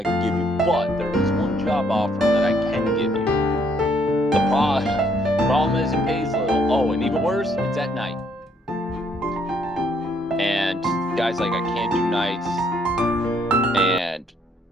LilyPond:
<<
  \new Staff \with { instrumentName = "Grand piano" } { \time 2/4 \key f \major \tempo 4 = 112 << { f''4 e''16 d''8 c''16 | bes'4 c''4 | d''4 c''16 bes'8 a'16 | g'4 a'4 |
g''4 f''16 e''8 d''16 | a''4 g''16 f''8 e''16 | g''4 f''16 e''8 d''16 | c''4. r8 |
a''4 c'''16 bes''16 g''16 a''16 | g''4 e''4 | c'''4 d'''16 c'''16 a''16 bes''16 | a''4 a''16 bes''8 c'''16 |
d'''4 e'''16 f'''16 e'''8 | } \\ { <a f'>2 | <bes c'>2 | <a c'>2 | <a d'>2 |
<bes d'>2 | <bes e'>4 <a e'>4 | <a f'>4 <g g'>4 | r2 |
<a f'>4 <d' g'>4 | <c' g'>2 | <c' f'>4 <bes f'>4 | <c' f'>2 |
<d' f'>4 <c' g'>4 | } >> }
  \new Staff \with { instrumentName = "Grand piano" } { \clef bass \time 2/4 \key f \major <f, f>8 f8 f8 f8 | <g,, g,>8 g,8 g,8 g,8 | <a,, a,>8 a,8 a,8 a,8 | <d, d>8 d8 d8 d8 |
<g,, g,>8 g,8 g,8 g,8 | <c, c>8 c8 cis8 cis8 | <d, d>8 d8 bes,8 bes,8 | <c g g'>4 r4 |
f8 f'8 f8 f'8 | e8 e'8 e8 e'8 | f8 f'8 f8 f'8 | f8 f'8 f8 f'8 |
bes,8 bes8 bes,8 bes8 | }
>>